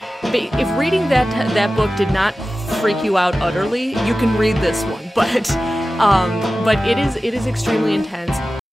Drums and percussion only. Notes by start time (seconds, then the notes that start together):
0.22 snare, open hi-hat
0.53 kick, open hi-hat
0.84 open hi-hat
1.15 kick, open hi-hat
1.46 snare, open hi-hat
1.78 kick, open hi-hat
2.09 kick, open hi-hat
2.39 open hi-hat
2.70 snare, open hi-hat
3.02 open hi-hat
3.33 kick, open hi-hat
3.64 open hi-hat
3.95 snare, open hi-hat
4.26 open hi-hat
4.56 kick, open hi-hat
4.88 open hi-hat
5.19 snare, clap, open hi-hat
5.49 kick, open hi-hat
5.81 open hi-hat
6.11 kick, open hi-hat
6.42 snare, clap, open hi-hat
6.72 kick, open hi-hat
7.04 kick, open hi-hat
7.35 open hi-hat
7.65 snare, clap, open hi-hat
7.96 open hi-hat
8.27 kick, open hi-hat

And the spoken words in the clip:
if reading that that book did not freak you out utterly, you can read this one. But um, but it is it is extremely intense